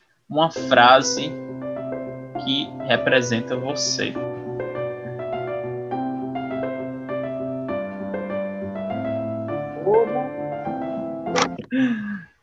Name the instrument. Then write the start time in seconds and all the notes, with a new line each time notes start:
grand piano
0.56 C3 C4 E4 C5
0.87 C3
1.02 B4
1.17 C3 C5
1.48 C3
1.62 D5
1.76 C3 E5
1.92 C5
2.06 C3
2.35 C3 D4 F4 F5
2.66 C3
2.80 E5
2.95 C3 D5
3.09 B4
3.26 C3
3.54 C3 C5
3.69 D5
3.86 C3
4.15 B2 D4 F4 D5
4.46 B2
4.60 C5
4.75 B2 D5
5.05 B2
5.19 E5
5.33 B2 F5
5.47 D5
5.63 B2
5.91 C3 C4 E4 G5
6.22 C3
6.35 F5
6.51 C3 E5
6.63 C5
6.79 C3
7.09 C3 D5
7.23 E5
7.39 C3
7.68 G2 D4 F4 D5
8.00 G2
8.14 C5
8.30 G2 D5
8.61 G2
8.75 E5
8.90 A2 C4 E4 F5
9.05 E5
9.21 A2
9.48 D3 D4 F4 D5
9.81 D3
9.94 C5
10.07 D3 D5
10.38 D3
10.52 F5
10.65 E3 C4 E4 G5
10.82 E5
10.97 E3
11.26 F3 C4 A4 F5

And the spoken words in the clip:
uma frase que representa você. Porra.